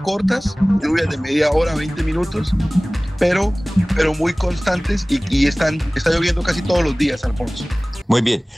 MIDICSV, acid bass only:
0, 0, Header, 1, 2, 480
1, 0, Start_track
1, 0, Key_signature, -2, "minor"
1, 0, Tempo, 476190
1, 1530, Time_signature, 4, 2, 24, 8
1, 8081, End_track
2, 0, Start_track
2, 0, Title_t, "Acid bass"
2, 0, Program_c, 0, 38
2, 330, Note_on_c, 0, 55, 75
2, 401, Note_off_c, 0, 55, 0
2, 459, Note_on_c, 0, 43, 99
2, 521, Note_off_c, 0, 43, 0
2, 571, Note_on_c, 0, 48, 102
2, 642, Note_off_c, 0, 48, 0
2, 699, Note_on_c, 0, 58, 75
2, 760, Note_off_c, 0, 58, 0
2, 939, Note_on_c, 0, 45, 77
2, 976, Note_off_c, 0, 45, 0
2, 1051, Note_on_c, 0, 43, 100
2, 1121, Note_off_c, 0, 43, 0
2, 1178, Note_on_c, 0, 43, 76
2, 1271, Note_off_c, 0, 43, 0
2, 1419, Note_on_c, 0, 50, 103
2, 1480, Note_off_c, 0, 50, 0
2, 1530, Note_on_c, 0, 43, 103
2, 1601, Note_off_c, 0, 43, 0
2, 1659, Note_on_c, 0, 43, 81
2, 1751, Note_off_c, 0, 43, 0
2, 1899, Note_on_c, 0, 50, 101
2, 1960, Note_off_c, 0, 50, 0
2, 2250, Note_on_c, 0, 55, 77
2, 2321, Note_off_c, 0, 55, 0
2, 2379, Note_on_c, 0, 43, 102
2, 2441, Note_off_c, 0, 43, 0
2, 2490, Note_on_c, 0, 48, 102
2, 2561, Note_off_c, 0, 48, 0
2, 2618, Note_on_c, 0, 58, 76
2, 2680, Note_off_c, 0, 58, 0
2, 2858, Note_on_c, 0, 45, 80
2, 2895, Note_off_c, 0, 45, 0
2, 2969, Note_on_c, 0, 43, 102
2, 3041, Note_off_c, 0, 43, 0
2, 3098, Note_on_c, 0, 43, 78
2, 3190, Note_off_c, 0, 43, 0
2, 3339, Note_on_c, 0, 50, 100
2, 3400, Note_off_c, 0, 50, 0
2, 3688, Note_on_c, 0, 55, 77
2, 3760, Note_off_c, 0, 55, 0
2, 3818, Note_on_c, 0, 43, 105
2, 3880, Note_off_c, 0, 43, 0
2, 3929, Note_on_c, 0, 48, 103
2, 4001, Note_off_c, 0, 48, 0
2, 4058, Note_on_c, 0, 58, 79
2, 4120, Note_off_c, 0, 58, 0
2, 4299, Note_on_c, 0, 45, 79
2, 4336, Note_off_c, 0, 45, 0
2, 4410, Note_on_c, 0, 43, 99
2, 4481, Note_off_c, 0, 43, 0
2, 4540, Note_on_c, 0, 43, 78
2, 4631, Note_off_c, 0, 43, 0
2, 4779, Note_on_c, 0, 50, 107
2, 4840, Note_off_c, 0, 50, 0
2, 5131, Note_on_c, 0, 55, 76
2, 5201, Note_off_c, 0, 55, 0
2, 5259, Note_on_c, 0, 43, 104
2, 5320, Note_off_c, 0, 43, 0
2, 5370, Note_on_c, 0, 48, 102
2, 5441, Note_off_c, 0, 48, 0
2, 5498, Note_on_c, 0, 58, 79
2, 5560, Note_off_c, 0, 58, 0
2, 5737, Note_on_c, 0, 45, 78
2, 5775, Note_off_c, 0, 45, 0
2, 5850, Note_on_c, 0, 43, 101
2, 5921, Note_off_c, 0, 43, 0
2, 5979, Note_on_c, 0, 43, 80
2, 6071, Note_off_c, 0, 43, 0
2, 6220, Note_on_c, 0, 50, 105
2, 6281, Note_off_c, 0, 50, 0
2, 6572, Note_on_c, 0, 55, 79
2, 6642, Note_off_c, 0, 55, 0
2, 6699, Note_on_c, 0, 43, 108
2, 6760, Note_off_c, 0, 43, 0
2, 6811, Note_on_c, 0, 48, 102
2, 6882, Note_off_c, 0, 48, 0
2, 6940, Note_on_c, 0, 58, 76
2, 7001, Note_off_c, 0, 58, 0
2, 7180, Note_on_c, 0, 45, 79
2, 7216, Note_off_c, 0, 45, 0
2, 7291, Note_on_c, 0, 43, 105
2, 7361, Note_off_c, 0, 43, 0
2, 7419, Note_on_c, 0, 43, 79
2, 7511, Note_off_c, 0, 43, 0
2, 7660, Note_on_c, 0, 50, 101
2, 7721, Note_off_c, 0, 50, 0
2, 8011, Note_on_c, 0, 55, 74
2, 8081, Note_off_c, 0, 55, 0
2, 8081, End_track
0, 0, End_of_file